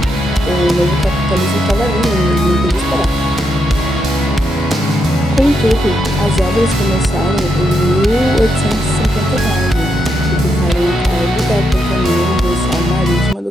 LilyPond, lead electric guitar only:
\new Staff \with { instrumentName = "Lead electric guitar" } { \time 4/4 \key cis \minor \tempo 4 = 90 b'4. cis''8 e''4 dis''4 | cis''2 r2 | b'4. cis''8 e''2 | fis''8. e''4~ e''16 gis''8 fis''4 r8 |
fis'4. dis''8 cis''4. b'8 | }